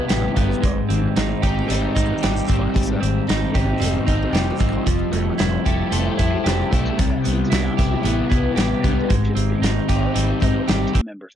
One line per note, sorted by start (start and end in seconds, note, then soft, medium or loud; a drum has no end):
0.00 0.36 C3 medium
0.00 0.35 B3 medium
0.00 0.62 B3 medium
0.00 0.61 E4 medium
0.00 0.63 E4 medium
0.08 0.26 A1 medium
0.08 0.36 G3 medium
0.08 0.66 G3 medium
0.08 0.65 G4 medium
0.08 snare loud
0.08 closed hi-hat medium
0.36 0.53 G1 medium
0.36 1.13 G3 medium
0.36 0.62 B3 medium
0.36 kick medium
0.36 closed hi-hat medium
0.62 0.79 G#1 medium
0.62 1.95 G#2 medium
0.62 1.95 G#3 medium
0.62 kick loud
0.62 closed hi-hat medium
0.89 1.06 G#1 medium
0.89 1.14 D#3 medium
0.89 1.68 C4 medium
0.89 closed hi-hat medium
1.16 1.32 G#1 loud
1.16 2.48 D#3 medium
1.16 1.94 D#4 medium
1.16 snare loud
1.16 closed hi-hat medium
1.42 1.59 G#1 medium
1.42 1.96 C4 medium
1.42 2.75 D#4 medium
1.42 2.22 G4 medium
1.42 kick medium
1.42 closed hi-hat medium
1.68 1.85 G#1 medium
1.68 2.22 G3 medium
1.68 2.47 C4 medium
1.68 3.02 D#4 medium
1.68 closed hi-hat medium
1.95 2.12 G#2 medium
1.95 4.06 C4 medium
1.95 2.49 C4 medium
1.95 3.27 D#4 medium
1.95 kick medium
1.95 closed hi-hat medium
2.22 2.39 G#1 medium
2.22 4.34 G3 medium
2.22 2.47 G3 medium
2.22 3.54 G4 medium
2.22 snare loud
2.22 closed hi-hat medium
2.48 2.65 G#1 medium
2.48 2.74 G3 medium
2.48 3.00 C4 medium
2.48 3.55 C4 medium
2.48 kick medium
2.48 closed hi-hat medium
2.74 2.92 G#1 medium
2.74 4.07 G#2 medium
2.74 3.27 G3 medium
2.74 kick loud
2.74 closed hi-hat medium
3.00 3.18 G#1 medium
3.00 3.27 D#3 medium
3.00 3.80 C4 medium
3.00 closed hi-hat medium
3.27 3.45 G#1 medium
3.27 4.60 D#3 medium
3.27 3.79 G3 medium
3.27 4.05 D#4 medium
3.27 snare loud
3.27 closed hi-hat medium
3.54 3.71 G#1 medium
3.54 4.07 C4 medium
3.54 4.86 D#4 medium
3.54 4.33 G4 medium
3.54 kick medium
3.54 closed hi-hat medium
3.80 3.96 F1 medium
3.80 4.32 G3 medium
3.80 4.59 C4 medium
3.80 4.87 D#4 medium
3.80 closed hi-hat medium
4.06 4.24 G#1 medium
4.06 5.39 C4 medium
4.06 4.60 C4 medium
4.06 4.86 D#4 medium
4.06 kick medium
4.06 closed hi-hat medium
4.33 4.49 F1 medium
4.33 4.58 G3 medium
4.33 4.89 G3 medium
4.33 4.89 G4 medium
4.33 snare loud
4.33 closed hi-hat medium
4.59 4.76 G#1 medium
4.59 4.86 G3 medium
4.59 5.12 C4 medium
4.59 6.45 C4 medium
4.59 kick medium
4.59 closed hi-hat medium
4.86 5.03 F1 medium
4.86 6.18 F3 medium
4.86 6.19 F3 medium
4.86 6.46 G3 medium
4.86 kick loud
4.86 closed hi-hat medium
5.12 5.29 F1 medium
5.12 5.38 G3 medium
5.12 5.89 A3 medium
5.12 closed hi-hat medium
5.38 5.56 F1 medium
5.38 7.26 G3 medium
5.38 5.91 C4 medium
5.38 6.16 E4 medium
5.38 snare loud
5.38 closed hi-hat medium
5.65 5.82 F1 medium
5.65 6.18 E4 medium
5.65 6.44 G4 medium
5.65 6.98 A4 medium
5.65 kick medium
5.65 closed hi-hat medium
5.91 6.08 F1 medium
5.91 6.70 A3 medium
5.91 6.71 C4 medium
5.91 6.98 A4 medium
5.91 closed hi-hat medium
6.17 6.35 F2 medium
6.17 6.97 E4 medium
6.17 6.73 E4 medium
6.17 6.99 E4 medium
6.17 kick medium
6.17 closed hi-hat medium
6.44 6.62 F1 medium
6.44 6.98 G3 medium
6.44 7.78 C4 medium
6.44 7.77 G4 medium
6.44 snare loud
6.44 closed hi-hat medium
6.71 6.88 B1 medium
6.71 6.98 A3 medium
6.71 8.29 C4 medium
6.71 6.99 E4 medium
6.71 kick medium
6.71 closed hi-hat medium
6.97 7.15 C2 medium
6.97 8.30 C3 medium
6.97 7.51 C3 medium
6.97 7.51 G3 medium
6.97 kick loud
6.97 closed hi-hat medium
7.24 7.42 C2 medium
7.24 8.58 G3 medium
7.24 8.03 B3 medium
7.24 closed hi-hat medium
7.50 7.68 C2 medium
7.50 8.84 C3 medium
7.50 8.03 G3 medium
7.50 8.28 E4 medium
7.50 snare loud
7.50 closed hi-hat medium
7.77 7.95 C2 medium
7.77 8.30 B3 medium
7.77 9.10 E4 medium
7.77 8.56 G4 medium
7.77 kick medium
7.77 closed hi-hat medium
8.03 8.20 A1 medium
8.03 8.55 G3 medium
8.03 8.82 B3 medium
8.03 9.10 E4 medium
8.03 closed hi-hat medium
8.29 8.47 C2 medium
8.29 9.09 B3 medium
8.29 8.83 B3 medium
8.29 9.09 E4 medium
8.29 kick medium
8.29 closed hi-hat medium
8.56 8.73 A1 medium
8.56 8.83 G3 medium
8.56 9.14 G3 medium
8.56 9.12 G4 medium
8.56 snare loud
8.56 closed hi-hat medium
8.83 9.00 C2 medium
8.83 9.60 G3 medium
8.83 9.10 B3 medium
8.83 kick medium
8.83 closed hi-hat medium
9.09 9.26 G#1 medium
9.09 10.43 G#2 medium
9.09 10.42 G#3 medium
9.09 kick loud
9.09 closed hi-hat medium
9.35 9.52 G#1 medium
9.35 9.61 D#3 medium
9.35 10.15 C4 medium
9.35 closed hi-hat medium
9.62 9.78 G#1 medium
9.62 10.95 D#3 medium
9.62 10.41 D#4 medium
9.62 snare loud
9.62 closed hi-hat medium
9.88 10.06 G#1 medium
9.88 10.40 C4 medium
9.88 11.01 D#4 medium
9.88 10.67 G4 medium
9.88 kick medium
9.88 closed hi-hat medium
10.14 10.32 G#1 medium
10.14 10.66 G3 medium
10.14 10.93 C4 medium
10.14 11.01 D#4 medium
10.14 closed hi-hat medium
10.40 10.58 G#2 medium
10.40 11.01 C4 medium
10.40 10.91 C4 medium
10.40 11.01 D#4 medium
10.40 kick medium
10.40 closed hi-hat medium
10.67 10.85 G#1 medium
10.67 11.01 G3 medium
10.67 10.92 G3 medium
10.67 11.01 G4 medium
10.67 snare loud
10.67 closed hi-hat medium
10.93 11.01 G#1 medium
10.93 11.01 G3 medium
10.93 11.01 C4 medium
10.93 kick medium
10.93 closed hi-hat medium